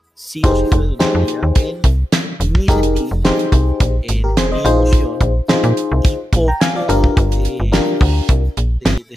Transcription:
0.43 fm bass F1, fm electric piano D#4 G4 G#4 C5, kick, closed hi-hat
0.72 fm bass F1, kick, closed hi-hat
0.99 fm bass F2, fm electric piano D#4 G4 G#4 C5, snare, closed hi-hat
1.15 fm bass F2
1.28 closed hi-hat
1.43 fm bass D#2
1.55 kick, closed hi-hat
1.84 fm bass C2, kick, closed hi-hat
2.12 snare, closed hi-hat
2.40 fm bass E1, closed hi-hat
2.55 kick
2.68 fm bass F1, fm electric piano D#4 G4 G#4 A#4, kick, closed hi-hat
2.83 closed hi-hat
2.96 closed hi-hat
3.11 fm bass F1
3.24 fm electric piano D#4 G4 G#4 C5, snare, closed hi-hat
3.39 closed hi-hat
3.52 fm bass C2, kick, closed hi-hat
3.80 fm bass A#1, kick, closed hi-hat
4.08 fm bass G#1, closed hi-hat
4.24 fm electric piano G4 A#4
4.37 fm bass F1, fm electric piano G#4 C5, snare, closed hi-hat
4.52 fm electric piano C5 D#5
4.65 fm bass A#1, fm electric piano D#4 F4 G#4 C5, closed hi-hat
4.93 kick, closed hi-hat
5.21 fm bass A#1, kick, closed hi-hat
5.48 fm bass A#2, fm electric piano D#4 F4 G#4 C5, snare, closed hi-hat
5.64 fm bass A#2, closed hi-hat
5.77 closed hi-hat
5.92 fm bass C2
6.05 kick, closed hi-hat
6.33 fm bass A#1, kick, closed hi-hat
6.48 fm electric piano G5 A#5
6.60 fm electric piano F5 G#5, snare, closed hi-hat
6.76 fm electric piano D5 F5
6.88 fm bass G1, fm electric piano D4 F4 G4 A#4, closed hi-hat
7.04 kick
7.17 fm bass G1, kick, closed hi-hat
7.32 closed hi-hat
7.45 closed hi-hat
7.60 fm bass G1
7.72 fm electric piano D4 F4 G4 A#4, snare, closed hi-hat
8.01 fm bass D2, kick, open hi-hat
8.29 fm bass C2, kick, closed hi-hat
8.57 fm bass A#1, closed hi-hat
8.85 fm bass G1, snare, closed hi-hat

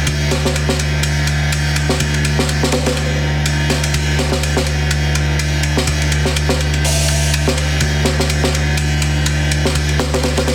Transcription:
0.07 picked electric bass D2, ride
0.31 snare, ride
0.45 snare
0.56 ride
0.69 snare
0.79 ride
1.03 ride
1.27 ride
1.52 ride
1.76 ride
1.89 snare
2.00 picked electric bass D2, ride
2.14 ride
2.25 ride
2.39 snare
2.49 ride
2.63 snare
2.72 snare, ride
2.86 snare, ride
2.97 ride
3.46 ride
3.70 snare, ride
3.83 ride
3.94 picked electric bass D2, ride
4.19 snare, ride
4.32 snare
4.43 ride
4.57 snare
4.66 ride
4.91 ride
5.15 ride
5.39 ride
5.63 ride
5.77 snare
5.87 picked electric bass D2, ride
6.02 ride
6.12 ride
6.25 snare
6.36 ride
6.49 snare
6.60 ride
6.74 ride
6.85 open hi-hat
7.08 ride
7.34 ride
7.48 snare
7.58 ride
7.80 picked electric bass D2, ride
8.05 snare, ride
8.20 snare
8.30 ride
8.44 snare
8.55 ride
8.77 ride
9.02 ride
9.26 ride
9.51 ride
9.65 snare
9.75 picked electric bass D2, ride
9.89 ride
9.99 snare, ride
10.14 snare, ride
10.23 snare, ride
10.37 snare, ride
10.48 snare, ride

